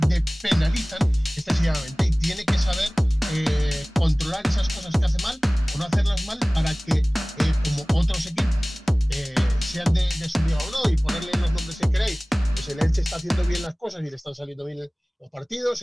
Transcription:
0.03 kick, closed hi-hat
0.16 closed hi-hat
0.27 open hi-hat
0.40 closed hi-hat
0.51 kick, snare, closed hi-hat
0.65 closed hi-hat
0.76 open hi-hat
0.89 closed hi-hat
1.01 kick, closed hi-hat
1.14 closed hi-hat
1.25 open hi-hat
1.39 closed hi-hat
1.50 kick, snare, closed hi-hat
1.63 closed hi-hat
1.75 open hi-hat
1.88 closed hi-hat
1.99 kick, closed hi-hat
2.12 closed hi-hat
2.24 open hi-hat
2.37 closed hi-hat
2.48 kick, snare, closed hi-hat
2.61 open hi-hat
2.73 open hi-hat
2.86 closed hi-hat
2.98 kick, closed hi-hat
3.11 closed hi-hat
3.22 snare, open hi-hat
3.35 closed hi-hat
3.46 kick, snare, open hi-hat
3.60 closed hi-hat
3.71 open hi-hat
3.84 closed hi-hat
3.96 kick, closed hi-hat
4.09 closed hi-hat
4.21 open hi-hat
4.34 closed hi-hat
4.45 kick, snare, closed hi-hat
4.58 closed hi-hat
4.70 open hi-hat
4.83 closed hi-hat
4.94 kick, closed hi-hat
5.07 closed hi-hat
5.19 open hi-hat
5.32 closed hi-hat
5.43 kick, snare, closed hi-hat
5.57 closed hi-hat
5.68 open hi-hat
5.81 closed hi-hat
5.93 kick, closed hi-hat
6.06 closed hi-hat
6.17 open hi-hat
6.30 closed hi-hat
6.42 kick, snare, closed hi-hat
6.55 open hi-hat
6.67 open hi-hat
6.80 closed hi-hat
6.91 kick, closed hi-hat
7.04 closed hi-hat
7.15 snare, open hi-hat
7.29 closed hi-hat
7.40 kick, snare, closed hi-hat
7.53 closed hi-hat
7.65 open hi-hat
7.78 closed hi-hat
7.89 kick, closed hi-hat
8.02 closed hi-hat
8.14 open hi-hat
8.27 closed hi-hat
8.38 kick, snare, closed hi-hat
8.52 closed hi-hat
8.63 open hi-hat
8.76 closed hi-hat
8.88 kick, closed hi-hat
9.01 closed hi-hat
9.12 open hi-hat
9.25 closed hi-hat
9.37 kick, snare, closed hi-hat
9.50 closed hi-hat
9.62 open hi-hat
9.75 closed hi-hat
9.86 kick, closed hi-hat
9.99 closed hi-hat
10.11 open hi-hat
10.24 closed hi-hat
10.35 kick, snare, closed hi-hat
10.48 open hi-hat
10.60 open hi-hat
10.73 closed hi-hat
10.84 kick, closed hi-hat
10.98 closed hi-hat
11.09 snare, open hi-hat
11.22 closed hi-hat
11.33 kick, snare, open hi-hat
11.47 closed hi-hat
11.58 open hi-hat
11.71 closed hi-hat
11.83 kick, closed hi-hat
11.96 closed hi-hat
12.07 open hi-hat
12.21 closed hi-hat
12.32 kick, snare, closed hi-hat
12.45 closed hi-hat
12.57 open hi-hat
12.70 closed hi-hat
12.81 kick, closed hi-hat
12.94 closed hi-hat
13.06 open hi-hat
13.19 closed hi-hat
13.30 kick, snare, closed hi-hat
13.44 closed hi-hat
13.55 open hi-hat

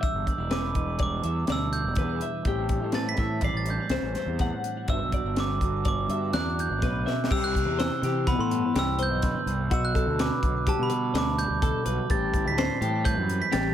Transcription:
Already playing: G3
0.01 E2 D4 E5 E6, kick, closed hi-hat
0.14 G1
0.26 D4 D5, kick, closed hi-hat
0.38 E1 E4
0.51 B3 B4 D6, snare, closed hi-hat
0.63 D4
0.74 E3 E4, kick, closed hi-hat
0.98 G3 D5, kick, closed hi-hat
1.03 D6
1.23 E2 E4 E5, closed hi-hat
1.47 D2 B2 G3 D5, snare, closed hi-hat
1.52 E6
1.72 D4 G6, closed hi-hat
1.84 E1
1.95 E2 D4 B4, kick, closed hi-hat
2.21 E4 E5, closed hi-hat
2.45 A1 A2 E3 G3 C4 G4, kick, closed hi-hat
2.49 E4
2.69 D4, kick, closed hi-hat
2.81 A2 E4
2.92 C4 B4 A6, snare, closed hi-hat
3.09 B6
3.17 A2 E3 E4 E5, kick, snare, closed hi-hat
3.41 A1 G3 D5 C7, kick, snare, closed hi-hat
3.53 A1 A6
3.66 D4, closed hi-hat
3.70 G6
3.80 E4
3.90 C2 E2 G3 C5, snare, closed hi-hat
4.02 A1
4.15 C4 C5, snare, closed hi-hat
4.26 E2
4.39 A2 C4 F#5, kick, snare, closed hi-hat
4.64 D4, closed hi-hat
4.77 E4
4.88 G1 G2 D3 B3 D4 F#4 E5 E6, kick, closed hi-hat
5.00 B1
5.12 F#4 D5, kick, closed hi-hat
5.24 G1
5.36 B3 B4 D6, snare, closed hi-hat
5.51 D4
5.61 D3 F#4, kick, closed hi-hat
5.85 B3 D5 D6, kick, closed hi-hat
6.08 G2 E5, closed hi-hat
6.13 F#4
6.33 D2 E2 B3 D5 F#6, snare, closed hi-hat
6.59 D4 G6, closed hi-hat
6.69 G1
6.82 B1 A2 B4, kick, snare, closed hi-hat
7.06 B2 E5, snare
7.24 snare
7.31 C2 C3 G4 E6, kick, crash
7.44 F#6
7.55 G4, kick, snare, closed hi-hat
7.65 E2
7.79 E4 C5 E6, snare, closed hi-hat
8.02 C3 E3 G4, snare, closed hi-hat
8.27 B3 B5, kick, snare, closed hi-hat
8.38 A2 C6
8.51 G2 E4, closed hi-hat
8.75 C2 G4 E6, snare, closed hi-hat
8.99 B3 C5 G6, closed hi-hat
9.10 B1
9.22 D3 B4, kick, snare, closed hi-hat
9.46 C2 C3, closed hi-hat
9.71 B1 B2 F#4 E6, kick, closed hi-hat
9.85 F#6
9.95 F#4 A4, kick, closed hi-hat
10.07 D2
10.19 B3 B4 D6, snare, closed hi-hat
10.42 B1 D3, kick, closed hi-hat
10.66 G3 G4 A5, kick, closed hi-hat
10.79 B2
10.83 B5
10.90 B2 B3 B4, closed hi-hat
11.14 D2 D5, snare, closed hi-hat
11.18 D6
11.38 G3 G6, closed hi-hat
11.49 D2
11.61 B2 A4, kick, closed hi-hat
11.86 B1 F#4 B4, closed hi-hat
12.10 A1 A2 G4 A6, kick, closed hi-hat
12.34 E4, kick, closed hi-hat
12.45 D2 B6
12.58 C4 C5 C7, snare, closed hi-hat
12.81 A2 E3 G4, closed hi-hat
13.05 G3 B4 G6, kick, closed hi-hat
13.17 F#2
13.29 E2 C4, closed hi-hat
13.42 B6
13.52 A1 G4 A6, snare, closed hi-hat

